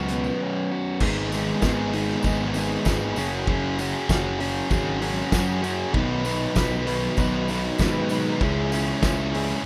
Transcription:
Already playing: C#2 F#2 F#3 B3 C#4 F#4 B4
0.08 B3, closed hi-hat
0.24 tambourine
0.42 C#4
0.72 F#4
1.00 G#1 G#2 D#3 G#3 B3 D#4 G#4, kick, crash
1.31 G#2 D#3 G#3, open hi-hat, tambourine
1.35 G#3 B3 D#4 G#4
1.62 G#1 G#2 D#3 G#3 B3 D#4 G#4, kick, snare, tambourine
1.93 G#2 D#3 G#3 B3 D#4 G#4, open hi-hat
2.09 snare
2.23 G#1 G#2 D#3 G#3, kick, tambourine
2.27 B3 D#4 G#4
2.54 G#2 D#3 G#3, open hi-hat, tambourine
2.58 B3 D#4 G#4
2.85 G#1 G#2 D#3 G#3 B3 D#4 G#4, kick, snare, tambourine
3.16 F#1 F#3 C#4 F#4 G#4, open hi-hat, tambourine
3.47 F#3 C#4 F#4 G#4, kick
3.79 F#3 C#4 F#4 G#4, open hi-hat, tambourine
4.09 F#1 F#3 C#4 F#4 G#4, kick, snare, tambourine
4.40 F#3 C#4 F#4 G#4, open hi-hat
4.70 G#1 F#3 C#4 F#4 G#4, kick, tambourine
5.01 F#3 C#4 F#4 G#4, open hi-hat
5.32 F#2 F#3 C#4 F#4 G#4, kick, snare, tambourine
5.64 F#3 C#4 F#4 G#4, open hi-hat, tambourine
5.93 B1 B2 D#3 F#3 B3 D#4 B4, kick
6.25 B2 D#3 F#3 B3 D#4 B4, open hi-hat, tambourine
6.55 B1 B2 D#3 F#3 B3 D#4 B4, kick, snare, tambourine
6.86 B2 D#3 F#3 B3 D#4 B4, open hi-hat
7.17 B1 B2 D#3 F#3 B3 D#4 B4, kick, tambourine
7.48 B2 D#3 F#3 B3 D#4 B4, open hi-hat, tambourine
7.78 G#2 B2 D#3 F#3 B3 D#4 B4, kick, snare, tambourine
8.09 B2 D#3 F#3 B3 D#4 B4, open hi-hat, tambourine
8.41 C#2 C#3 G#3 C#4 E4 G#4, kick, tambourine
8.72 C#3 G#3 C#4 E4 G#4, open hi-hat, tambourine
9.02 C#2 C#3 G#3 C#4 E4 G#4, kick, snare, tambourine
9.34 C#3 G#3 C#4 E4 G#4, open hi-hat
9.50 snare

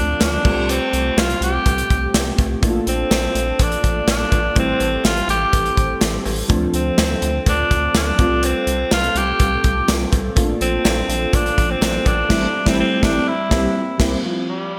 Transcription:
Already playing: D2 F3 A3 C4 D4 F4 A4
0.20 D2 D4, snare, closed hi-hat, tambourine, cowbell
0.44 C2 G3 A3 C4 F4 G4, kick, cowbell, crash
0.69 C4, closed hi-hat, cowbell
0.93 C2, closed hi-hat
1.17 C2 F4, snare, closed hi-hat, tambourine, cowbell
1.30 closed hi-hat
1.41 C2 G4, closed hi-hat
1.66 C2, kick, closed hi-hat, cowbell
1.78 closed hi-hat
1.90 C2, kick, closed hi-hat
2.14 C2, snare, closed hi-hat, tambourine, cowbell
2.38 C2, kick, closed hi-hat, cowbell
2.61 A#1 A3 A#3 D4 E4 F4 A4, kick, closed hi-hat, cowbell
2.70 F4
2.87 A#1 C4, closed hi-hat
3.11 A#1, snare, closed hi-hat, tambourine, cowbell
3.35 A#1, closed hi-hat
3.59 A#1 D4, kick, closed hi-hat, cowbell
3.72 closed hi-hat
3.84 A#1, kick, closed hi-hat
4.07 A#1 D4, snare, closed hi-hat, tambourine, cowbell
4.32 A#1, kick, closed hi-hat, cowbell
4.55 A1 G3 A3 C4 E4 G4 A4 C5, kick, closed hi-hat, cowbell
4.80 A1, closed hi-hat, cowbell
5.04 A1 F4, snare, closed hi-hat, tambourine, cowbell
5.17 closed hi-hat
5.28 A1 G4, closed hi-hat
5.53 A1, kick, closed hi-hat, cowbell
5.66 closed hi-hat
5.77 A1, kick, closed hi-hat
6.01 A1, snare, closed hi-hat, tambourine, cowbell
6.26 A1, open hi-hat, cowbell
6.48 D2 F3 A3 C4 D4 F4 A4 C5, kick, closed hi-hat, cowbell
6.73 D2 C4, closed hi-hat
6.98 D2, snare, closed hi-hat, tambourine, cowbell
7.22 D2, closed hi-hat
7.46 D2 D4, kick, closed hi-hat, cowbell
7.71 D2, kick, closed hi-hat
7.94 D2 D4, snare, closed hi-hat, tambourine, cowbell
8.18 C2 G3 A3 C4 F4 A4, kick, closed hi-hat, cowbell
8.43 C4, closed hi-hat, cowbell
8.67 C2, closed hi-hat
8.91 C2 F4, snare, closed hi-hat, tambourine, cowbell
9.03 closed hi-hat
9.15 C2 G4, closed hi-hat
9.40 C2, kick, closed hi-hat, cowbell
9.64 C2, kick, closed hi-hat
9.88 C2, snare, closed hi-hat, tambourine, cowbell
10.12 C2, kick, closed hi-hat, cowbell
10.35 A#1 A3 A#3 C4 D4 F4 A4, kick, closed hi-hat, cowbell
10.43 D4
10.61 A#1 C4, closed hi-hat
10.85 A#1, snare, closed hi-hat, tambourine, cowbell
11.09 A#1, closed hi-hat
11.33 A#1 D4, kick, closed hi-hat, cowbell
11.46 closed hi-hat
11.58 A#1, kick, closed hi-hat
11.71 C4
11.81 A#1, snare, closed hi-hat, tambourine, cowbell
12.06 A#1 D4, kick, closed hi-hat, cowbell
12.29 A1 G3 A3 C4 E4 A4, kick, snare, crash
12.65 A1 G3 A3 C4 E4 A4, kick, snare
12.80 C4
13.01 A1 G3 A3 C4 D4 E4 A4, kick, snare
13.28 E4
13.50 C2 G3 A#3 C4 E4 G4, kick, snare
13.98 C2 G3 A#3 C4 E4 G4, kick, snare, crash
14.23 F3 G3 C4 F4
14.49 G3

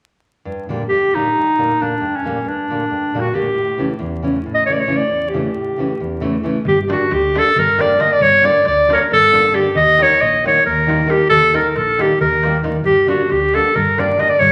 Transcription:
0.45 G2
0.69 A#2 D3 G3 A#3
0.88 G2 G4
1.14 A#2 D3 G3 A#3 D#4
1.37 G2
1.57 A#2 D3 G3 A#3
1.80 A#2 D3 G3 A#3 D4
2.00 G2
2.16 C#4
2.24 A#2 D3 G3 A#3
2.45 G2
2.49 D4
2.70 A#2 D3 G3 A#3
2.90 G2
3.14 A#2 D3 G3 A#3
3.20 F#4
3.34 A#2 D3 G3 A#3 G4
3.54 A2
3.78 C#3 E3 A3 C#4
3.99 E2
4.23 C#3 E3 A3 C#4
4.46 A2
4.54 D#5
4.66 C#3 E3 A3 C#4 C#5
4.73 D5
4.79 C#5
4.87 C#3 E3 A3 C#4
4.97 D5
5.09 E2
5.29 G4
5.34 C#3 E3 A3 C#4
5.55 A2
5.78 C#3 E3 A3 C#4
6.00 E2
6.21 C#3 E3 A3 C#4
6.43 C#3 E3 A3 C#4
6.65 G1 G4, darbuka dum
6.78 darbuka tek
6.88 D3 G3 A#3 D4, darbuka tek
6.92 F#4
7.01 darbuka tek
7.11 D2 G4, darbuka tek
7.24 darbuka tek
7.34 D3 G3 A#3 D4, darbuka tek
7.38 A4
7.46 darbuka tek
7.56 G1 A#4, darbuka dum
7.67 darbuka tek
7.78 D3 G3 A#3 D4 D5, darbuka tek
7.98 D3 G3 A#3 D4 D#5, darbuka tek
8.10 D5, darbuka tek
8.20 G1 C#5, darbuka dum
8.42 D3 G3 A#3 D4 D5, darbuka tek
8.55 darbuka tek
8.65 D2 D5, darbuka tek
8.77 darbuka tek
8.88 D3 G3 A#3 D4, darbuka tek
8.92 A#4 C#5
9.01 A#4, darbuka tek
9.12 G1 A4, darbuka dum
9.23 darbuka tek
9.32 D3 G3 A#3 D4, darbuka tek
9.52 D3 G3 A#3 D4 G4, darbuka tek
9.65 darbuka tek
9.75 D#2 D#5, darbuka dum
9.98 D#3 G3 A#3 D#4, darbuka tek
10.02 C#5
10.10 darbuka tek
10.21 A#1 D#5, darbuka tek
10.33 darbuka tek
10.44 D#3 G3 A#3 D#4 C#5, darbuka tek
10.57 darbuka tek
10.66 D#2 A#4, darbuka dum
10.79 darbuka tek
10.87 D#3 G3 A#3 D#4, darbuka tek
11.06 D#3 G3 A#3 D#4, darbuka tek
11.11 G4
11.19 darbuka tek
11.29 D#2 A4, darbuka dum
11.43 darbuka tek
11.52 D#3 G3 A#3 D#4 A#4, darbuka tek
11.65 darbuka tek
11.69 A#4
11.76 A#1 A4, darbuka tek
11.88 darbuka tek
11.98 D#3 G3 A#3 D#4 G4, darbuka tek
12.11 darbuka tek
12.21 D#2 A#4, darbuka dum
12.33 darbuka tek
12.43 D#3 G3 A#3 D#4, darbuka tek
12.54 darbuka tek
12.63 D#3 G3 A#3 D#4, darbuka tek
12.74 darbuka tek
12.84 G2 G4, darbuka dum
12.97 darbuka tek
13.07 D3 G3 A#3 D4 F#4, darbuka tek
13.20 darbuka tek
13.30 D2 G4, darbuka tek
13.42 darbuka tek
13.54 D3 G3 A#3 D4 A4, darbuka tek
13.65 darbuka tek
13.75 G2 A#4, darbuka dum
13.87 darbuka tek
13.98 D3 G3 A#3 D4 D5, darbuka tek
14.18 D3 G3 A#3 D4 D#5, darbuka tek
14.29 D5, darbuka tek
14.39 G2 C#5, darbuka dum

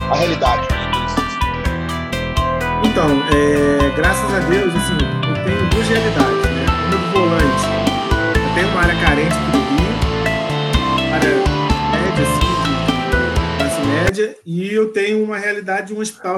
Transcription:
Already playing: A1 A2 E3 A3 C4 E4 G4 C5
0.21 D4 D5, closed hi-hat
0.34 E4
0.45 F1 G4 C5, kick, closed hi-hat
0.58 A4
0.69 E1 E3 G3 D4 E4 G4 D5, kick, closed hi-hat
0.93 B4, closed hi-hat
1.17 G4 D5, snare, closed hi-hat
1.41 E1 D4 B4, kick, closed hi-hat
1.54 E4
1.64 E2 B2 C5, kick, closed hi-hat
1.89 E4 D5, closed hi-hat
2.12 E1 G4 C5, closed hi-hat
2.36 E1 E3 C5, kick, closed hi-hat
2.60 B3 B4, closed hi-hat
2.84 B4 D5, snare, closed hi-hat
3.08 D4 B4, closed hi-hat
3.31 E1 E3 C5, kick, snare, closed hi-hat
3.56 D4 D5, snare, closed hi-hat
3.79 B1 B4 C5, kick, closed hi-hat
4.03 C2 C3 G3 B3 E4 B4 C5, kick, closed hi-hat
4.28 B3 B4, snare
4.40 snare
4.51 B4 D5, snare
4.64 high tom
4.75 C2 E4 B4, high tom
4.88 mid tom
4.99 G2 C3 C5, kick, mid tom
5.12 mid tom
5.23 D4 D5, mid tom
5.35 E4, floor tom
5.47 E2 B4 C5, floor tom
5.59 floor tom
5.71 A1 A2 E3 A3 C4 E4 C5, kick, crash
5.95 E5, snare, ride
6.20 G4, snare, ride
6.43 E2 B4, kick, ride
6.67 A2 E3 A3 C4 E4 A4, kick, ride
6.92 E5, ride
7.15 A2 C5, ride
7.39 G1 A2 E3 A3 C4 E4 C5, kick, ride
7.63 E5, ride
7.87 G4, snare, ride
8.11 A2 B4, kick, snare, ride
8.34 A1 A2 E3 A3 C4 E4 A4, kick, snare, ride
8.59 E5, snare, ride
8.82 A1 C5, kick, ride
9.05 D2 D3 A3 D4 F4 C5, kick, ride
9.30 E5, ride
9.53 G4, snare, ride
9.78 A1 B4, kick, ride
10.01 D3 A3 D4 F4 A4, kick, ride
10.26 E5, snare, ride
10.49 D3 C5, ride
10.73 C2 D3 A3 D4 F4 C5, kick, ride
10.98 E5, ride
11.22 G4, snare, ride
11.46 D3 B4, kick, ride
11.69 D2 D3 A3 D4 F4 A4, kick, snare
11.93 E5, high tom
12.06 mid tom
12.16 D2 C5, mid tom
12.40 A1 A2 E3 A3 C4 E4 C5, kick, crash
12.65 E5, ride
12.88 G4, snare, ride
13.12 E2 B4, kick, ride
13.36 A2 E3 A3 C4 E4 A4, kick, ride
13.59 E5, ride
13.83 A2 C5, ride

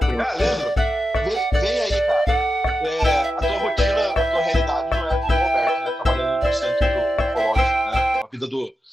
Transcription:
0.01 A4 D5 F#5, bombo low
0.38 A4 D5 F#5, bombo low
0.57 D5 F#5
0.76 A4 D5 E5 F#5, bombo low
1.15 A4 D5 F#5, bombo rim, bombo low
1.34 D5 F#5
1.52 A4 D5 F#5, bombo low
1.89 A4 D5, bombo low
1.93 F#5
2.09 D5 F#5
2.26 A4 D5 F#5, bombo low
2.64 A4 D5 F#5, bombo rim, bombo low
2.85 D5 F#5
2.99 A5, bombo low
3.04 E4 G4 B4 E5 G5
3.24 E5
3.41 E4 B4 E5 G5, bombo low
3.59 E4 B4 G5
3.77 E4 G4 B4 D5 E5 G5, bombo low
4.09 G5
4.16 E4 B4 E5 G5, bombo rim, bombo low
4.35 E4 B4 G5
4.54 E4 G4 B4 E5 G5, bombo low
4.92 E4 B4 E5 G5, bombo rim, bombo low
5.10 E4 B4 G5, bombo low
5.22 A5
5.29 E4 G4 B4 E5 G5, bombo low
5.67 E4 B4 E5 G5, bombo rim
5.86 E4 B4 G5
6.05 E4 G4 C5 E5 G5, bombo low
6.42 E4 C5 D5 E5, bombo low
6.46 G5
6.60 D5 G5
6.64 E4 C5
6.81 E4 G4 C5 E5 G5, bombo low
7.18 E4 C5 E5 G5, bombo rim, bombo low
7.36 C5 E5 G5
7.40 E4
7.54 G4 G5, bombo low
7.58 E4 C5 E5 G5
7.92 E5 G5, bombo low
7.96 E4 C5 G5
8.14 E4 C5 G5

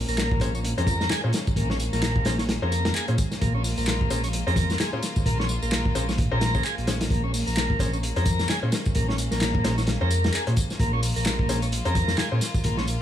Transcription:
Already playing: G#3 A#3 C#4
0.08 A#1 A#3, tambourine
0.18 snare, clap, closed hi-hat, tambourine
0.31 kick
0.40 A#1 C#4 G#4 C5, kick, closed hi-hat, tambourine
0.55 C#4, tambourine
0.64 closed hi-hat, tambourine
0.78 F2 C#4 G#4 A#4 C5, closed hi-hat
0.87 kick, closed hi-hat, tambourine
1.01 snare, tambourine
1.10 G#4, snare, clap, closed hi-hat, tambourine
1.24 A#2 C#4 G#4 C5
1.33 snare, closed hi-hat, tambourine
1.47 kick, tambourine
1.56 A#1 A#3, kick, closed hi-hat, tambourine
1.70 C#4, snare
1.80 closed hi-hat, tambourine
1.93 A#1 A#3, snare, tambourine
2.02 snare, clap, closed hi-hat, tambourine
2.16 kick
2.25 A#1 C#4 G#4 C5, snare, closed hi-hat, tambourine
2.38 C#4, snare, tambourine
2.49 snare, closed hi-hat, tambourine
2.62 F2 C#4 G#4 A#4 C5
2.72 closed hi-hat, tambourine
2.85 snare, tambourine
2.95 G#4, clap, closed hi-hat, tambourine
3.08 A#2 C#4 G#4 C5, closed hi-hat
3.18 kick, closed hi-hat, tambourine
3.31 snare, tambourine
3.41 A#1 A#3 F4, kick, closed hi-hat, tambourine
3.55 C#4
3.64 open hi-hat, tambourine
3.77 A#1 A#3, tambourine
3.87 snare, clap, closed hi-hat, tambourine
4.01 kick
4.10 A#1 C#4 G#4 C5, closed hi-hat, tambourine
4.24 C#4, closed hi-hat, tambourine
4.33 closed hi-hat, tambourine
4.47 F2 C#4 G#4 A#4 C5, closed hi-hat
4.56 kick, closed hi-hat, tambourine
4.70 snare, tambourine
4.79 G#4, snare, clap, closed hi-hat, tambourine
4.93 A#2 C#4 G#4 C5
5.03 snare, closed hi-hat, tambourine
5.16 kick, tambourine
5.26 A#1 A#3, kick, closed hi-hat, tambourine
5.39 C#4, snare
5.49 tambourine
5.62 A#1 A#3, tambourine
5.72 snare, clap, closed hi-hat, tambourine
5.85 kick
5.95 A#1 C#4 G#4 C5, closed hi-hat, tambourine
6.09 C#4, snare, tambourine
6.18 kick, closed hi-hat, tambourine
6.32 A#1 C#4 G#4 A#4 C5
6.41 snare, closed hi-hat, tambourine
6.55 C#4 G#4 C5, kick, tambourine
6.64 G#4, clap, closed hi-hat, tambourine
6.78 A#1, closed hi-hat
6.87 C#4 G#4 C5, snare, closed hi-hat, tambourine
7.01 snare, closed hi-hat, tambourine
7.10 A#1 A#3 C#4, kick, closed hi-hat, tambourine
7.24 C#4
7.34 open hi-hat, tambourine
7.47 A#1 A#3, tambourine
7.57 snare, clap, closed hi-hat, tambourine
7.70 kick
7.79 A#1 C#4 G#4 C5, kick, closed hi-hat, tambourine
7.93 C#4, tambourine
8.03 closed hi-hat, tambourine
8.16 F2 C#4 G#4 A#4 C5, closed hi-hat
8.25 kick, closed hi-hat, tambourine
8.39 snare, tambourine
8.49 G#4, snare, clap, closed hi-hat, tambourine
8.63 A#2 C#4 G#4 C5
8.72 snare, closed hi-hat, tambourine
8.85 kick, tambourine
8.95 A#1 A#3, kick, closed hi-hat, tambourine
9.08 C#4, snare
9.18 closed hi-hat, tambourine
9.31 A#1 A#3, snare, tambourine
9.41 snare, clap, closed hi-hat, tambourine
9.55 kick
9.64 A#1 C#4 G#4 C5, snare, closed hi-hat, tambourine
9.78 C#4, snare, tambourine
9.87 snare, closed hi-hat, tambourine
10.01 F2 C#4 G#4 A#4 C5
10.11 closed hi-hat, tambourine
10.24 snare, tambourine
10.34 G#4, clap, closed hi-hat, tambourine
10.47 A#2 C#4 G#4 C5, closed hi-hat
10.56 kick, closed hi-hat, tambourine
10.70 snare, tambourine
10.80 A#1 A#3 F4, kick, closed hi-hat, tambourine
10.93 C#4
11.03 open hi-hat, tambourine
11.16 A#1 A#3, tambourine
11.26 snare, clap, closed hi-hat, tambourine
11.39 kick
11.49 A#1 C#4 G#4 C5, closed hi-hat, tambourine
11.62 C#4, closed hi-hat, tambourine
11.72 closed hi-hat, tambourine
11.85 F2 C#4 G#4 A#4 C5, closed hi-hat
11.95 kick, closed hi-hat, tambourine
12.08 snare, tambourine
12.18 G#4, snare, clap, closed hi-hat, tambourine
12.32 A#2 C#4 G#4 C5
12.41 snare, closed hi-hat, tambourine
12.54 kick, tambourine
12.64 A#1 A#3, kick, closed hi-hat, tambourine
12.77 C#4, snare
12.88 closed hi-hat, tambourine

